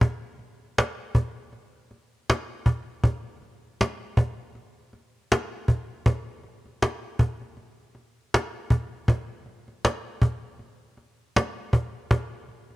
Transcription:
0.01 cajon bass
0.39 cajon slap
0.78 cajon slap
1.15 cajon bass
1.53 cajon slap
1.91 cajon slap
2.30 cajon slap
2.66 cajon bass
3.04 cajon bass
3.42 cajon slap
3.81 cajon slap
4.17 cajon bass
4.55 cajon slap
4.93 cajon slap
5.32 cajon slap
5.68 cajon bass
6.06 cajon bass
6.43 cajon slap
6.65 cajon slap
6.82 cajon slap
7.19 cajon bass
7.41 cajon slap
7.57 cajon slap
7.95 cajon slap
8.34 cajon slap
8.70 cajon bass
9.08 cajon bass
9.46 cajon slap
9.68 cajon slap
9.85 cajon slap
10.22 cajon bass
10.59 cajon slap
10.97 cajon slap
11.36 cajon slap
11.73 cajon bass
12.11 cajon bass
12.49 cajon slap
12.71 cajon slap

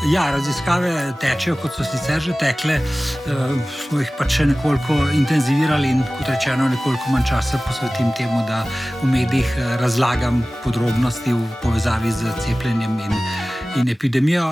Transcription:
Already playing: E2 G3 E4 B4 E5 B5
0.10 E4 G4 B4 E5
0.22 G4 B4 E5
0.32 E3
0.44 G4 B4 E5
0.55 B1 E4 G4 B4 E5
0.82 E4 G4 B4 E5
0.92 G4 B4 E5
1.16 G4 B4 E5
1.26 F#2 F#4 A#4 C#5 E5
1.32 C#5
1.52 F#4 A#4 C#5 E5
1.57 D5
1.65 A#4 C#5 E5
1.78 F#3 E5
1.88 A#4 C#5 E5
1.97 F#4 A#4 C#5 E5
2.01 C#2 C#5
2.26 F#4 A#4 C#5 E5
2.30 E5
2.39 A#4 C#5 E5
2.53 F#5
2.62 A#4 C#5 E5
2.74 B1 B3 D4 F#4 B4 D5 F#5
3.02 D4 B4 D5 F#5
3.13 B4 D5 F#5
3.26 B2
3.37 B4 D5 F#5
3.48 F#2 D4 B4 D5 F#5
3.76 D4 B4 D5 F#5
3.88 B4 D5 F#5
4.02 D5
4.13 B4 D5 F#5
4.23 B1 B3 D4 F#4 B4 D5 F#5
4.51 D4 B4 D5 E5 F#5
4.63 B4 D5 F#5
4.70 G5
4.75 B2 F#5
4.87 B4 D5 F#5
4.97 F#2 D4 B4 D5 F#5
5.24 D4 B4 D5 F#5 G5
5.37 B4 D5 F#5
5.49 A5
5.59 B4 D5 F#5
5.70 G1 D4 G4 B4 G5
5.98 D4 G4 B4 F#5 G5
6.10 G4 B4 G5
6.20 G2 E5
6.33 G4 B4 G5
6.43 D2 D4 G4 B4 G5 B5
6.70 D4 G4 B4 G5 B5
6.82 G4 B4 G5
6.94 A5
7.06 G4 B4 G5
7.17 C2 G3 E4 G4 C5 E5 G5
7.45 G4 C5 E5 G5
7.56 C5 E5 G5
7.66 C3 F#5
7.81 C5 E5 G5
7.89 G2 G4 E5
7.94 C5 E5 G5
8.20 G4 C5 E5 G5
8.31 C5 E5 G5
8.53 C5 E5 G5
8.62 F#1 A#3 F#4 A#4 C#5 F#5
8.92 F#4 A#4 C#5 F#5
9.04 A#4 C#5 F#5
9.14 F#2
9.26 A#4 C#5 F#5
9.37 C#2 F#4 A#4 C#5 F#5
9.65 F#4 A#4 C#5 F#5
9.77 A#4 C#5 F#5
10.01 A#4 C#5 F#5
10.12 D2 A3 D4 A4 D5 F#5
10.41 D4 A4 D5 F#5
10.53 A4 D5 F#5
10.66 D3
10.76 A4 D5 F#5
10.86 D4 A4 D5 F#5
10.91 A1
11.14 D4 A4 D5 F#5
11.27 A4 D5 F#5
11.51 A4 D5 F#5
11.62 E2 G3 E4 G4 B4 E5
11.89 E4 G4 B4 E5
12.02 G4 B4 E5
12.14 E3
12.25 G4 B4 E5
12.36 B1 E4 G4 B4 E5
12.62 E4 G4 B4 E5
12.75 G4 B4 E5
12.98 G4 B4 E5
13.09 F#2 F#4 A#4 C#5 E5 A#5
13.37 F#4 A#4 C#5 E5 F#5
13.48 A#4 C#5 E5
13.61 F#3 F#5
13.72 A#4 C#5 E5
13.77 F#5

